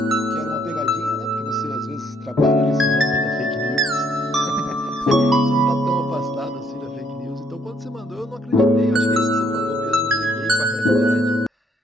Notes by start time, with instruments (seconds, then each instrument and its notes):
Already playing: felt piano A2 A3 B3 G4 C#5, synth bell F#6
0.11 synth bell E6
0.88 synth bell E6
2.37 felt piano D3 A3 C#4
2.42 felt piano F#4 E5
2.80 synth bell G#6
3.01 synth bell A6
3.78 synth bell E6
4.34 synth bell D6
5.06 felt piano C#3 G#3 B3
5.11 felt piano E4 C#5, synth bell C#6
5.32 synth bell B5
8.53 felt piano A2 A3 B3
8.57 felt piano G#4 C#5
8.95 synth bell F#6
9.16 synth bell E6
9.93 synth bell E6
10.11 synth bell G#6
10.50 synth bell F#6
10.85 felt piano A2 A3 B3 G#4 C5
10.95 felt piano C#5